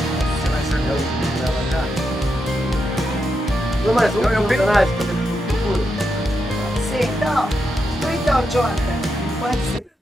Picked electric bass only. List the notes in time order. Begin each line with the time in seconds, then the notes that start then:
Already playing: D#1
0.21 D#1
0.46 D#1
0.72 C2
0.96 D#1
1.21 D#1
1.48 C2
1.96 C2
2.22 C2
2.46 C2
2.97 C2
3.49 A#1
3.74 A#1
3.98 A#1
4.25 A#1
4.49 A#1
4.75 A#1
4.99 A#1
5.50 G#1
6.00 G#1
6.26 G#1
6.51 G#1
7.01 G#1
7.52 D#1
7.77 D#1
8.03 D#1
8.28 D#1
8.53 D#1
8.78 D#1
9.04 D2
9.53 C2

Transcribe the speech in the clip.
massa. Será, será que É eu o consigo mandar ela já? Deixa eu ver aqui, como é que ela. Dona Marcia, vamos Eu- eu fazer uma penso- homenagem enquanto ele pro- procura? Pode ser, então. Não, então, Jonathan, enquanto você